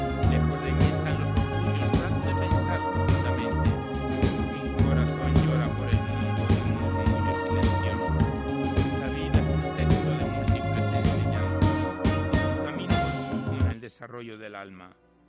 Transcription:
Already playing: tonewheel organ C#3 G#3 C4 G#4, string section F4 F5
0.09 fingered electric bass C#2, closed hi-hat
0.22 fingered electric bass D#2, tonewheel organ D#3 C#4 F#4, string section F#4 F#5, kick, closed hi-hat, tambourine, low conga
0.40 closed hi-hat
0.52 closed hi-hat, tambourine, muted conga
0.66 fingered electric bass D#2, closed hi-hat
0.80 fingered electric bass D#3, kick, snare, tambourine, high conga
0.95 closed hi-hat, high conga
1.08 fingered electric bass G#1, tonewheel organ G#3, string section G#4 G#5, closed hi-hat, tambourine, muted conga, low conga
1.22 closed hi-hat
1.36 kick, closed hi-hat, tambourine, muted conga
1.52 fingered electric bass G#1, closed hi-hat
1.65 fingered electric bass G#2, closed hi-hat, tambourine
1.81 snare, closed hi-hat, high conga
1.93 fingered electric bass G#1, kick, snare, tambourine, muted conga
2.09 closed hi-hat, high conga, low conga
2.21 fingered electric bass F#1, tonewheel organ F#3 D#4 A#4, string section A#4 A#5, open hi-hat, tambourine, muted conga
2.37 closed hi-hat
2.51 fingered electric bass F#1, kick, closed hi-hat, tambourine, low conga
2.67 closed hi-hat
2.79 closed hi-hat, muted conga
2.95 fingered electric bass F#1, closed hi-hat
3.09 fingered electric bass F#2, kick, snare, tambourine, muted conga, high conga
3.23 closed hi-hat, high conga
3.37 closed hi-hat, tambourine, muted conga, low conga
3.51 fingered electric bass D#2, closed hi-hat
3.64 fingered electric bass C#2, tonewheel organ C#3 G#3 C4 G#4, string section G#4 G#5, kick, closed hi-hat
3.82 closed hi-hat
3.94 fingered electric bass C#2, closed hi-hat, tambourine
4.09 fingered electric bass C3, snare, closed hi-hat, high conga
4.22 fingered electric bass C#3, kick, snare, tambourine
4.37 fingered electric bass C#2, closed hi-hat, high conga, low conga
4.51 open hi-hat, tambourine, muted conga
4.65 fingered electric bass C#2, closed hi-hat
4.78 fingered electric bass D#2, tonewheel organ D#3 C#4 F#4, string section F#4 F#5, kick, closed hi-hat, tambourine, muted conga, low conga
4.95 closed hi-hat
5.07 closed hi-hat, tambourine, muted conga
5.23 fingered electric bass D#2, closed hi-hat
5.35 fingered electric bass D#3, kick, snare, tambourine, muted conga, high conga
5.51 closed hi-hat, high conga
5.63 fingered electric bass G#1, tonewheel organ G#3, string section G#4 G#5, closed hi-hat, tambourine, muted conga, low conga
5.78 closed hi-hat
5.92 kick, closed hi-hat, tambourine, muted conga
6.08 fingered electric bass G#1, closed hi-hat
6.21 fingered electric bass G#2, closed hi-hat, tambourine, muted conga
6.36 snare, closed hi-hat, high conga
6.49 fingered electric bass G#1, kick, snare, tambourine
6.65 closed hi-hat, high conga, low conga
6.77 fingered electric bass F#1, tonewheel organ F#3 D#4 A#4, string section A#4 A#5, open hi-hat, tambourine
6.93 closed hi-hat
7.06 fingered electric bass F#1, kick, closed hi-hat, tambourine, low conga
7.22 closed hi-hat
7.34 closed hi-hat, tambourine, muted conga
7.50 fingered electric bass F#1, closed hi-hat
7.62 fingered electric bass F#2, kick, snare, tambourine, muted conga, high conga
7.77 closed hi-hat, high conga
7.91 closed hi-hat, tambourine, low conga
8.05 fingered electric bass D#2, closed hi-hat
8.19 fingered electric bass C#2, tonewheel organ C#3 G#3 C4 G#4, string section G#4 G#5, kick, closed hi-hat, tambourine, muted conga
8.35 fingered electric bass C#2, closed hi-hat
8.48 fingered electric bass C#3, closed hi-hat, tambourine
8.63 snare, closed hi-hat, high conga
8.76 fingered electric bass C#3, kick, snare, tambourine
8.92 closed hi-hat, high conga, low conga
9.05 fingered electric bass C#2, open hi-hat, tambourine, muted conga
9.21 fingered electric bass C#2, closed hi-hat
9.34 fingered electric bass D#2, tonewheel organ D#3 F#3 C#4, string section F#4 F#5, kick, closed hi-hat, tambourine, muted conga, low conga
9.50 closed hi-hat
9.61 closed hi-hat, tambourine, muted conga
9.78 fingered electric bass D#2, closed hi-hat
9.90 fingered electric bass D#3, kick, snare, tambourine, muted conga, high conga
10.06 closed hi-hat, high conga
10.19 fingered electric bass G#1, tonewheel organ G#3, string section F4 F5, closed hi-hat, tambourine, muted conga, low conga
10.34 closed hi-hat
10.47 kick, closed hi-hat, tambourine
10.63 fingered electric bass G#1, closed hi-hat
10.76 fingered electric bass G#2, closed hi-hat, tambourine, muted conga
10.91 closed hi-hat, high conga
11.05 fingered electric bass G#1, kick, snare, tambourine
11.20 closed hi-hat, high conga, low conga
11.33 fingered electric bass F#1, tonewheel organ F#3 C#4 D#4 A#4, string section D#4 D#5, open hi-hat, tambourine, muted conga
11.48 closed hi-hat
11.61 fingered electric bass F#1, string section D#4 D#5, kick, snare, crash
12.04 fingered electric bass F#1, string section D#4 D#5, kick, snare
12.32 fingered electric bass F#1, string section D#4 D#5, kick, snare
12.76 tonewheel organ C#3 G#3 C4 F4
12.89 fingered electric bass C#2, string section F4 F5, kick, snare, crash
13.32 high tom
13.47 mid tom
13.60 mid tom

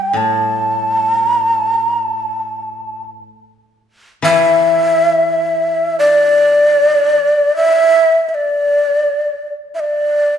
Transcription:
Already playing: koto G3, shakuhachi G5
0.13 koto A2, shakuhachi A5
1.19 shakuhachi A#5
1.46 shakuhachi A5
1.76 shakuhachi A#5
2.04 shakuhachi A5
4.22 koto E3, shakuhachi E5
5.99 shakuhachi D5
7.56 shakuhachi E5
8.29 shakuhachi E5
8.34 shakuhachi D5
9.75 shakuhachi E5
9.80 shakuhachi D5

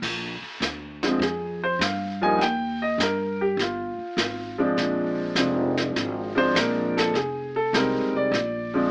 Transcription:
0.02 upright bass A#1, brush sweep, kick, snare, crash
0.42 muted upright bass stroke
0.60 upright bass D2, snare, hi-hat pedal
1.03 grand piano D3 F3 G#3 C4, snare
1.19 upright bass F2, grand piano G#4, brush sweep, snare
1.64 grand piano C5
1.79 upright bass G2, grand piano F5, snare, hi-hat pedal
2.21 grand piano F3 G3 A#3 D#4 G#5
2.38 upright bass D#2, grand piano F#5, brush sweep, snare
2.42 grand piano G5
2.82 grand piano D#5
2.98 upright bass G2, snare, hi-hat pedal
3.03 grand piano A#4
3.41 grand piano G4
3.57 upright bass G1, brush sweep, snare
3.61 grand piano F4
3.98 muted upright bass stroke
4.17 upright bass G#1, snare, hi-hat pedal
4.58 grand piano F3 G#3 C4 D4
4.77 upright bass A#1, brush sweep, snare
5.35 upright bass F1, grand piano F3 G#3 C4 D4, snare, hi-hat pedal
5.77 snare
5.96 upright bass G#1, brush sweep, snare
6.35 grand piano F3 G#3 C4 D4 C5
6.55 upright bass A#1, grand piano A#4, snare, hi-hat pedal
6.97 grand piano A4, snare
7.14 upright bass F1, grand piano G#4, brush sweep, snare
7.56 grand piano A4
7.73 upright bass C2, grand piano G3 G#3 C4 D#4 A#4, snare, hi-hat pedal
7.93 upright bass G#1
8.13 upright bass F1, grand piano D5
8.31 upright bass A#1, brush sweep, snare
8.74 grand piano F3 G#3 C4 D4

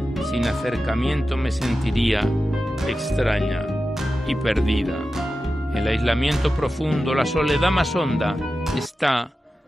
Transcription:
Already playing: upright bass C#2, nylon-string guitar C#3 C4 F4 G#4, tine electric piano C#4 D#4 F4 G#4
0.15 upright bass C#2, nylon-string guitar C4 F4 G#4, clean electric guitar D#5
0.44 nylon-string guitar C#3 C4 F4 G#4, clap
0.74 upright bass C#2, nylon-string guitar C4 F4 G#4, clean electric guitar C#5
1.03 nylon-string guitar C#3 C4 F4 G#4
1.33 nylon-string guitar C4 F4 G#4
1.62 upright bass C2, nylon-string guitar C#3 C4 F4 G#4, clap
1.92 upright bass G1, nylon-string guitar C4 F4 G#4
2.19 upright bass G#1, nylon-string guitar G#3 C4, tine electric piano C4 D#4 G4
2.23 nylon-string guitar D#4 G4, tine electric piano A#4
2.51 nylon-string guitar C4 D#4 G4, clean electric guitar C5
2.67 upright bass C2
2.79 upright bass D#2, nylon-string guitar G#3 C4 D#4 G4, clean electric guitar D#5, clap
3.09 upright bass G#1, nylon-string guitar C4 D#4 G4
3.39 nylon-string guitar G#3 C4 D#4 G4, clean electric guitar D#5
3.68 upright bass G#1, nylon-string guitar C4 D#4 G4
3.97 upright bass C2, nylon-string guitar G#3 C4 D#4 G4, clean electric guitar C5, clap
4.26 upright bass C2, tine electric piano C4 D#4 G4 A#4, nylon-string guitar C4 D#4 G4
4.54 upright bass C#2, nylon-string guitar C#3 C4 F4 G#4, tine electric piano C#4 D#4 F4
4.59 tine electric piano G#4
4.85 upright bass C#2, nylon-string guitar C4 F4 G#4, clean electric guitar C#5
5.14 nylon-string guitar C#3 C4 F4 G#4, clean electric guitar F5, clap
5.43 upright bass C#2, nylon-string guitar C4 F4 G#4
5.73 nylon-string guitar C#3 C4 F4 G#4, clean electric guitar F5
6.02 nylon-string guitar C4 F4 G#4
6.31 upright bass C2, nylon-string guitar C#3 C4 F4 G#4, clean electric guitar C#5, clap
6.61 upright bass C#2, nylon-string guitar C4 F4 G#4
6.88 upright bass E2, nylon-string guitar E3 B3 D#4, tine electric piano B3 D#4 F#4
6.92 nylon-string guitar G#4, tine electric piano G#4
7.20 nylon-string guitar B3 D#4 G#4, clean electric guitar B4
7.37 upright bass G#2
7.49 upright bass B1, nylon-string guitar E3 B3 D#4 G#4, clean electric guitar B4, clap
7.79 upright bass D#2, nylon-string guitar B3 D#4 G#4, clean electric guitar A#4
8.08 nylon-string guitar E3 B3 D#4 G#4
8.37 upright bass D#2, nylon-string guitar B3 D#4 G#4, clean electric guitar B4
8.67 upright bass G#2, nylon-string guitar E3 B3 D#4 G#4, clap
8.71 clean electric guitar G#4

